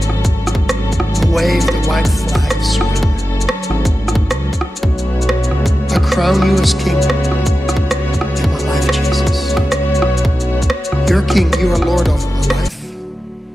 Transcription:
Already playing: string section F#3 C#4 A4
0.02 shaker
0.08 detuned saw bass G#1, cross-stick
0.25 kick, shaker
0.47 cross-stick, shaker
0.55 kick
0.69 cross-stick, shaker
0.92 kick, shaker
1.00 cross-stick
1.15 shaker
1.22 kick
1.38 shaker
1.61 shaker
1.68 cross-stick
1.83 shaker
1.90 detuned saw bass G#1, cross-stick
2.05 kick, shaker
2.28 shaker
2.35 kick, cross-stick
2.50 cross-stick, shaker
2.74 shaker
2.80 detuned saw bass F#1, cross-stick
2.96 shaker
3.03 kick
3.18 shaker
3.41 shaker
3.49 cross-stick
3.63 shaker
3.69 detuned saw bass G#1, cross-stick
3.85 kick, shaker
4.08 cross-stick, shaker
4.15 kick
4.30 detuned saw bass C#2, cross-stick, shaker
4.53 kick, shaker
4.61 cross-stick
4.76 shaker
4.82 detuned saw bass B1, string section B3 F#4 C#5, kick
4.98 shaker
5.22 shaker
5.29 cross-stick
5.44 shaker
5.51 detuned saw bass C#2, cross-stick
5.66 kick, shaker
5.89 shaker
5.96 kick, cross-stick
6.12 cross-stick, shaker
6.34 shaker
6.42 cross-stick
6.57 shaker
6.64 kick
6.80 shaker
7.02 shaker
7.10 cross-stick
7.24 shaker
7.31 detuned saw bass C#2, cross-stick
7.46 kick, shaker
7.69 cross-stick, shaker
7.77 kick
7.91 cross-stick, shaker
8.14 kick, shaker
8.21 cross-stick
8.36 shaker
8.44 kick
8.59 shaker
8.82 shaker
8.89 cross-stick
9.04 shaker
9.12 detuned saw bass C#2, cross-stick
9.27 kick, shaker
9.49 shaker
9.57 kick, cross-stick
9.72 cross-stick, shaker
9.95 shaker
10.02 detuned saw bass B1, cross-stick
10.17 shaker
10.25 kick
10.40 shaker
10.62 kick, shaker
10.70 cross-stick
10.85 shaker
10.92 detuned saw bass C#2, cross-stick
11.07 kick, shaker
11.30 cross-stick, shaker
11.38 kick
11.53 cross-stick, shaker
11.59 detuned saw bass F#1
11.75 kick, shaker
11.82 detuned saw bass B1, cross-stick
11.98 shaker
12.05 detuned saw bass F#1, string section F#3 C#4 A4, kick
12.20 shaker
12.43 shaker
12.50 cross-stick
12.65 shaker

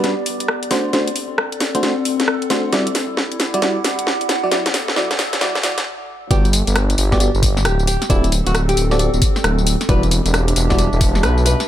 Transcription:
Already playing: ambient pad B3 G4 D5 F#5
0.04 fm electric piano G3 D4 F#4 B4, snare, closed hi-hat
0.26 open hi-hat
0.40 closed hi-hat
0.48 cross-stick
0.63 closed hi-hat
0.71 fm electric piano A3 D4 F#4 C5, ambient pad C4, snare, open hi-hat
0.89 ambient pad A4
0.93 fm electric piano A3 D4 F#4 C5, snare, closed hi-hat
1.08 closed hi-hat
1.16 open hi-hat
1.38 cross-stick
1.52 closed hi-hat
1.60 snare, open hi-hat
1.75 fm electric piano A3 D4 F#4 C5, closed hi-hat
1.83 fm electric piano A3 D4 F#4 C5, snare, closed hi-hat
2.05 open hi-hat
2.20 snare, closed hi-hat
2.28 cross-stick
2.42 closed hi-hat
2.50 fm electric piano A3 D4 F#4 C5, snare, open hi-hat
2.73 fm electric piano G3 E4 F#4 D5, ambient pad E4, snare, closed hi-hat
2.87 closed hi-hat
2.95 snare, open hi-hat
3.02 ambient pad G4
3.17 snare
3.32 closed hi-hat
3.40 snare, open hi-hat
3.44 ambient pad F#5
3.54 fm electric piano G3 E4 F#4 D5, closed hi-hat
3.62 fm electric piano G3 E4 F#4 D5, snare, closed hi-hat
3.84 snare, open hi-hat
3.99 closed hi-hat
4.07 snare
4.21 closed hi-hat
4.29 ambient pad B3, snare, open hi-hat
4.43 fm electric piano F#3 E4 F#4 D5
4.52 fm electric piano F#3 E4 F#4 D5, snare, closed hi-hat
4.58 ambient pad A4
4.66 snare, closed hi-hat
4.74 snare, open hi-hat
4.88 snare
4.96 fm electric piano F#3 E4 F#4 D5, snare
5.11 snare, closed hi-hat
5.19 snare, open hi-hat
5.33 snare, closed hi-hat
5.41 fm electric piano F#3 E4 F#4 D5, snare, closed hi-hat
5.55 snare
5.63 fm electric piano F#3 E4 F#4 D5, snare, open hi-hat
5.78 snare, closed hi-hat
6.31 detuned saw bass G1, fm electric piano B3 F#4 G4 D5, nylon-string guitar G4, kick, closed hi-hat, tambourine
6.45 ambient pad G4, closed hi-hat, tambourine
6.53 open hi-hat, tambourine
6.67 detuned saw bass G1, closed hi-hat, tambourine
6.76 cross-stick, closed hi-hat, tambourine
6.90 closed hi-hat, tambourine
6.98 detuned saw bass G1, open hi-hat, tambourine
7.12 fm electric piano B3 F#4 G4 D5, kick, snare, tambourine
7.20 fm electric piano B3 F#4 G4 D5, closed hi-hat, tambourine
7.35 detuned saw bass G1, tambourine
7.43 kick, open hi-hat, tambourine
7.57 snare, tambourine
7.65 detuned saw bass D1, nylon-string guitar G4, cross-stick, closed hi-hat, tambourine
7.79 tambourine
7.87 ambient pad C4, nylon-string guitar G4, open hi-hat, tambourine
7.94 ambient pad A4
8.02 snare, closed hi-hat, tambourine
8.10 detuned saw bass D1, fm electric piano C4 F#4 A4 D5, nylon-string guitar E4, kick, closed hi-hat, tambourine
8.24 closed hi-hat, tambourine
8.32 open hi-hat, tambourine
8.47 detuned saw bass D1, nylon-string guitar F#4, closed hi-hat, tambourine
8.55 cross-stick, closed hi-hat, tambourine
8.69 nylon-string guitar G4, closed hi-hat, tambourine
8.77 detuned saw bass D1, open hi-hat, tambourine
8.91 fm electric piano C4 F#4 A4 D5, snare, tambourine
8.99 fm electric piano C4 F#4 A4 D5, closed hi-hat, tambourine
9.14 detuned saw bass D1, tambourine
9.22 kick, open hi-hat, tambourine
9.36 snare, tambourine
9.44 detuned saw bass D1, cross-stick, closed hi-hat, tambourine
9.58 tambourine
9.67 open hi-hat, tambourine
9.81 snare, closed hi-hat, tambourine
9.89 detuned saw bass E1, fm electric piano G3 E4 F#4 D5, ambient pad D4, nylon-string guitar B4, kick, closed hi-hat, tambourine
9.96 ambient pad G4
10.03 closed hi-hat, tambourine
10.11 open hi-hat, tambourine
10.25 detuned saw bass E1, closed hi-hat, tambourine
10.34 cross-stick, closed hi-hat, tambourine
10.42 ambient pad E5
10.48 closed hi-hat, tambourine
10.56 detuned saw bass E1, open hi-hat, tambourine
10.70 fm electric piano G3 E4 F#4 D5, kick, snare, tambourine
10.78 fm electric piano G3 E4 F#4 D5, closed hi-hat, tambourine
10.93 detuned saw bass E1, tambourine
11.01 kick, open hi-hat, tambourine
11.15 snare, tambourine
11.23 detuned saw bass B1, nylon-string guitar B4, cross-stick, closed hi-hat, tambourine
11.38 tambourine
11.45 ambient pad B3, nylon-string guitar B4, open hi-hat, tambourine
11.60 snare, closed hi-hat, tambourine

